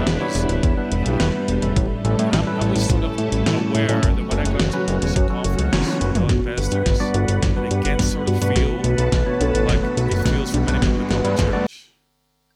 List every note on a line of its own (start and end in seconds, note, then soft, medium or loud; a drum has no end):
0.00 3.99 G3 medium
0.00 1.72 B3 medium
0.00 1.73 D4 medium
0.00 1.74 E4 medium
0.00 1.72 B4 medium
0.07 0.18 E1 loud
0.07 snare loud
0.07 closed hi-hat medium
0.21 0.74 G3 loud
0.21 0.74 B3 medium
0.21 0.74 D4 medium
0.21 0.74 E4 medium
0.21 0.74 C#5 loud
0.35 0.46 E1 medium
0.35 closed hi-hat medium
0.49 0.60 D1 medium
0.49 closed hi-hat medium
0.63 0.74 E2 loud
0.63 kick loud
0.63 closed hi-hat medium
0.77 1.17 G3 medium
0.77 1.17 B3 medium
0.77 1.17 D4 medium
0.77 1.17 E4 medium
0.77 1.17 B4 medium
0.92 1.03 E1 medium
0.92 closed hi-hat medium
1.06 1.17 B1 medium
1.06 closed hi-hat medium
1.20 1.31 E1 loud
1.20 1.59 G3 medium
1.20 1.59 B3 medium
1.20 1.59 D4 medium
1.20 1.59 E4 medium
1.20 1.59 B4 medium
1.20 snare loud
1.20 closed hi-hat medium
1.48 1.59 E1 medium
1.48 closed hi-hat medium
1.62 1.73 E1 medium
1.62 2.01 A2 medium
1.62 2.01 G3 medium
1.62 2.01 A3 medium
1.62 2.01 C#4 medium
1.62 2.01 E4 medium
1.62 2.01 A4 medium
1.62 closed hi-hat medium
1.76 1.88 A1 loud
1.76 6.25 A3 medium
1.76 6.25 C#4 medium
1.76 4.01 E4 medium
1.76 4.01 A4 medium
1.76 kick loud
1.76 closed hi-hat medium
2.05 2.16 A1 medium
2.05 2.21 A2 medium
2.05 2.21 G3 medium
2.05 2.21 A3 medium
2.05 2.21 C#4 medium
2.05 2.21 E4 medium
2.05 2.21 A4 medium
2.05 closed hi-hat medium
2.19 2.30 A2 medium
2.19 closed hi-hat medium
2.33 2.44 A1 loud
2.33 snare loud
2.33 closed hi-hat medium
2.47 3.00 A2 loud
2.47 3.00 G3 medium
2.47 3.00 A3 medium
2.47 3.00 C#4 medium
2.47 3.00 E4 medium
2.47 3.00 B4 loud
2.61 2.72 A1 medium
2.61 closed hi-hat medium
2.76 2.87 A1 medium
2.76 closed hi-hat medium
2.90 3.01 A1 loud
2.90 kick loud
2.90 closed hi-hat medium
3.04 3.43 A2 medium
3.04 3.43 G3 medium
3.04 3.43 A3 medium
3.04 3.43 C#4 medium
3.04 3.43 E4 medium
3.04 3.43 A4 medium
3.18 3.29 A2 medium
3.18 closed hi-hat medium
3.32 3.43 A1 medium
3.32 closed hi-hat medium
3.46 3.85 A2 medium
3.46 3.57 A2 loud
3.46 3.85 G3 medium
3.46 3.85 A3 medium
3.46 3.85 C#4 medium
3.46 3.85 E4 medium
3.46 3.85 A4 medium
3.46 snare loud
3.46 closed hi-hat medium
3.75 3.86 A2 medium
3.75 closed hi-hat medium
3.89 4.00 A2 medium
3.89 4.28 F#3 medium
3.89 4.28 C#4 medium
3.89 4.28 F#4 medium
3.89 4.28 A4 medium
3.89 closed hi-hat medium
4.03 4.14 F#1 loud
4.03 6.27 F#4 medium
4.03 kick loud
4.03 closed hi-hat medium
4.31 4.42 F#1 medium
4.31 4.48 F#3 medium
4.31 4.48 C#4 medium
4.31 4.48 F#4 medium
4.31 4.48 A4 medium
4.31 closed hi-hat medium
4.45 4.56 F#1 medium
4.45 closed hi-hat medium
4.59 4.71 F#1 loud
4.59 snare loud
4.59 closed hi-hat medium
4.74 5.27 F#3 loud
4.74 5.27 C#4 medium
4.74 5.27 F#4 medium
4.74 5.27 B4 loud
4.88 4.99 F#1 loud
4.88 closed hi-hat medium
5.02 5.13 E1 medium
5.02 closed hi-hat medium
5.16 5.27 F#2 loud
5.16 kick loud
5.16 closed hi-hat medium
5.30 5.69 F#3 medium
5.30 5.69 C#4 medium
5.30 5.69 F#4 medium
5.30 5.69 A4 medium
5.44 5.56 F#1 medium
5.44 closed hi-hat medium
5.59 5.70 C#2 medium
5.59 closed hi-hat medium
5.73 5.84 F#1 loud
5.73 5.97 F#3 loud
5.73 5.97 C#4 medium
5.73 5.97 F#4 medium
5.73 5.97 C#5 loud
5.73 snare loud
5.73 closed hi-hat medium
5.73 high tom medium
5.87 high tom medium
6.01 6.12 F#1 medium
6.01 6.18 C#4 medium
6.01 6.18 F#4 medium
6.01 6.18 B4 loud
6.01 closed hi-hat medium
6.15 6.26 F#1 medium
6.15 closed hi-hat medium
6.15 mid tom medium
6.29 6.40 G1 loud
6.29 6.42 B3 medium
6.29 6.59 F#4 loud
6.29 11.67 B4 medium
6.29 11.67 F#5 medium
6.29 kick loud
6.29 snare soft
6.29 closed hi-hat medium
6.29 riser medium
6.58 6.69 G1 medium
6.58 6.74 G2 medium
6.58 6.74 G3 medium
6.58 6.74 B3 medium
6.58 6.74 D4 medium
6.58 6.74 F#4 medium
6.58 6.71 G4 medium
6.58 6.74 B4 medium
6.58 7.16 B4 loud
6.58 closed hi-hat medium
6.72 6.83 G2 medium
6.72 closed hi-hat medium
6.86 6.97 G1 loud
6.86 6.99 B3 medium
6.86 kick loud
6.86 snare soft
6.86 closed hi-hat loud
7.00 7.53 G2 loud
7.00 7.53 G3 medium
7.00 7.53 B3 medium
7.00 7.53 D4 medium
7.00 7.53 F#4 medium
7.00 7.53 D5 loud
7.14 7.25 G1 medium
7.14 7.41 F#4 medium
7.14 7.71 A4 loud
7.14 closed hi-hat medium
7.28 7.39 G1 medium
7.28 closed hi-hat medium
7.43 7.54 G1 loud
7.43 7.55 B3 medium
7.43 kick medium
7.43 snare medium
7.43 closed hi-hat medium
7.57 7.96 G2 medium
7.57 7.96 G3 medium
7.57 7.96 B3 medium
7.57 7.96 D4 medium
7.57 7.96 F#4 medium
7.57 7.96 B4 medium
7.71 7.82 G2 medium
7.71 7.84 G4 medium
7.71 8.24 G4 medium
7.71 closed hi-hat medium
7.85 7.96 G1 medium
7.85 closed hi-hat medium
7.99 8.38 G2 medium
7.99 8.10 G2 loud
7.99 8.38 G3 medium
7.99 8.38 B3 medium
7.99 8.12 B3 medium
7.99 8.38 D4 medium
7.99 8.38 F#4 medium
7.99 8.38 B4 medium
7.99 kick medium
7.99 snare medium
7.99 closed hi-hat medium
8.27 8.38 G2 loud
8.27 8.54 F#4 medium
8.27 closed hi-hat medium
8.42 8.53 G2 medium
8.42 8.81 B2 medium
8.42 8.81 A3 medium
8.42 8.81 B3 medium
8.42 8.81 D4 medium
8.42 8.81 F#4 medium
8.42 8.81 B4 medium
8.42 closed hi-hat medium
8.56 8.67 B1 loud
8.56 8.69 A3 medium
8.56 8.82 F#4 loud
8.56 10.80 A5 medium
8.56 kick loud
8.56 snare medium
8.56 closed hi-hat medium
8.84 8.95 B1 medium
8.84 9.01 B2 medium
8.84 9.01 A3 medium
8.84 9.01 B3 medium
8.84 9.01 D4 medium
8.84 9.01 F#4 medium
8.84 8.97 F#4 medium
8.84 9.01 B4 medium
8.84 9.42 B4 loud
8.84 closed hi-hat medium
8.98 9.09 B1 medium
8.98 closed hi-hat medium
9.12 9.23 B1 loud
9.12 9.25 A3 medium
9.12 kick loud
9.12 snare medium
9.12 closed hi-hat medium
9.26 9.80 B2 loud
9.26 9.80 A3 medium
9.26 9.80 B3 medium
9.26 9.80 D4 medium
9.26 9.80 F#4 medium
9.26 9.80 C#5 loud
9.40 9.52 B1 medium
9.40 9.68 D4 medium
9.40 9.99 A4 loud
9.40 closed hi-hat medium
9.55 9.66 A1 medium
9.55 closed hi-hat medium
9.69 9.80 F#1 loud
9.69 9.82 A3 medium
9.69 kick loud
9.69 snare medium
9.69 closed hi-hat loud
9.83 10.22 B2 medium
9.83 10.22 A3 medium
9.83 10.22 B3 medium
9.83 10.22 D4 medium
9.83 10.22 F#4 medium
9.83 10.22 B4 medium
9.97 10.08 B1 loud
9.97 10.54 F#4 medium
9.97 10.10 F#4 medium
9.97 closed hi-hat medium
10.11 10.22 F#1 medium
10.11 closed hi-hat medium
10.25 10.37 B1 loud
10.25 10.65 B2 medium
10.25 10.65 A3 medium
10.25 10.38 A3 medium
10.25 10.65 B3 medium
10.25 10.65 D4 medium
10.25 10.65 F#4 medium
10.25 10.65 B4 medium
10.25 kick loud
10.25 snare medium
10.25 closed hi-hat loud
10.54 10.65 B1 loud
10.54 10.81 D4 medium
10.54 closed hi-hat medium
10.68 10.79 B1 medium
10.68 11.07 G2 medium
10.68 11.07 G3 medium
10.68 11.07 B3 medium
10.68 11.07 D4 medium
10.68 11.07 F#4 medium
10.68 11.07 B4 medium
10.68 closed hi-hat medium
10.82 10.93 G1 loud
10.82 10.95 B3 medium
10.82 11.12 F#4 loud
10.82 kick loud
10.82 snare medium
10.82 closed hi-hat medium
11.10 11.21 G1 medium
11.10 11.27 G2 medium
11.10 11.27 G3 medium
11.10 11.27 B3 medium
11.10 11.27 D4 medium
11.10 11.27 F#4 medium
11.10 11.23 G4 medium
11.10 11.67 B4 loud
11.10 11.27 B4 medium
11.10 snare medium
11.10 closed hi-hat medium
11.24 11.36 G2 medium
11.24 closed hi-hat medium
11.39 11.50 G1 loud
11.39 11.52 B3 medium
11.39 kick loud
11.39 snare medium
11.39 closed hi-hat medium
11.53 11.67 G2 loud
11.53 11.67 G3 medium
11.53 11.67 B3 medium
11.53 11.67 D4 medium
11.53 11.67 F#4 medium
11.53 11.67 D5 loud